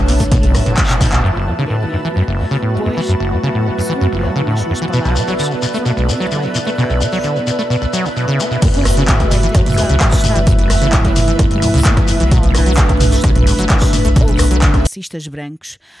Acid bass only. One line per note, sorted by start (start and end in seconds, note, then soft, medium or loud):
0.09 0.12 B2 medium
0.20 0.24 A3 loud
0.32 0.38 B2 loud
0.43 0.56 B1 loud
0.55 0.61 B2 loud
0.66 0.73 A2 medium
0.78 0.84 F#3 medium
0.90 0.96 B2 loud
1.01 1.07 B2 loud
1.13 1.22 B2 medium
1.24 1.30 F#2 loud
1.36 1.48 F#1 medium
1.47 1.53 G#2 loud
1.59 1.65 C#3 medium
1.70 1.83 A2 medium
1.82 1.85 F#2 medium
1.93 1.97 F#2 medium
2.05 2.08 E3 loud
2.16 2.23 F#2 medium
2.28 2.41 F#1 loud
2.39 2.46 G#2 loud
2.51 2.57 C#3 loud
2.62 2.76 A2 medium
2.74 2.78 F#2 medium
2.86 2.89 F#2 medium
2.97 3.01 E3 medium
3.09 3.15 F#2 loud
3.20 3.33 F#1 loud
3.32 3.38 G#2 loud
3.43 3.50 C#3 loud
3.55 3.68 A2 medium
3.66 3.70 F#2 medium
3.78 3.82 F#2 medium
3.89 3.93 E3 medium
4.01 4.07 F#2 loud
4.13 4.25 F#1 loud
4.24 4.30 G#2 loud
4.36 4.42 C#3 medium
4.47 4.60 A2 medium
4.59 4.62 F#2 medium
4.70 4.74 F#2 medium
4.82 4.86 E3 medium
4.93 5.00 B2 loud
5.05 5.18 B1 loud
5.16 5.23 C#3 loud
5.28 5.34 F#3 loud
5.39 5.53 D3 medium
5.51 5.55 B2 medium
5.62 5.66 B2 medium
5.74 5.78 A3 medium
5.85 5.92 B2 medium
5.97 6.10 B1 loud
6.09 6.15 C#3 loud
6.20 6.26 F#3 loud
6.32 6.45 D3 medium
6.43 6.47 B2 medium
6.55 6.59 B2 medium
6.66 6.70 A3 medium
6.78 6.84 B2 loud
6.90 7.02 B1 loud
7.01 7.07 C#3 loud
7.13 7.19 F#3 loud
7.24 7.37 D3 medium
7.36 7.39 B2 medium
7.47 7.51 B2 medium
7.59 7.62 A3 loud
7.70 7.76 B2 medium
7.82 7.86 B1 loud
7.93 8.06 F#3 loud
8.05 8.09 B2 medium
8.16 8.26 B2 medium
8.28 8.41 C#3 loud
8.39 8.46 B3 loud
8.51 8.57 B2 medium
8.62 8.69 F#2 loud
8.74 8.87 F#1 loud
8.85 8.92 G#2 loud
8.97 9.03 C#3 loud
9.09 9.22 A2 medium
9.20 9.24 F#2 medium
9.32 9.36 F#2 medium
9.43 9.47 E3 loud
9.55 9.61 F#2 loud
9.66 9.79 F#1 loud
9.78 9.84 G#2 loud
9.90 9.96 C#3 loud
10.01 10.14 A2 medium
10.13 10.16 F#2 medium
10.24 10.28 F#2 medium
10.36 10.39 E3 loud
10.47 10.53 F#2 loud
10.59 10.72 F#1 loud
10.70 10.76 G#2 loud
10.82 10.88 C#3 loud
10.93 11.06 A2 medium
11.05 11.09 F#2 medium
11.16 11.20 F#2 medium
11.28 11.32 E3 loud
11.39 11.46 F#2 loud
11.51 11.64 F#1 loud
11.62 11.69 G#2 loud
11.74 11.80 C#3 loud
11.85 11.99 A2 medium
11.97 12.01 F#2 medium
12.09 12.12 F#2 medium
12.20 12.24 E3 loud
12.32 12.38 B2 loud
12.43 12.56 B1 loud
12.55 12.61 C#3 loud
12.66 12.73 F#3 loud
12.78 12.91 D3 medium
12.89 12.93 B2 medium
13.01 13.05 B2 medium
13.12 13.16 A3 loud
13.24 13.30 B2 loud
13.36 13.48 B1 loud
13.47 13.53 C#3 loud
13.59 13.65 F#3 loud
13.70 13.83 D3 medium
13.82 13.86 B2 medium
13.93 13.97 B2 medium
14.05 14.09 A3 loud
14.16 14.23 B2 loud
14.28 14.41 B1 loud
14.39 14.46 C#3 loud
14.51 14.57 F#3 loud
14.62 14.76 D3 medium
14.74 14.78 B2 medium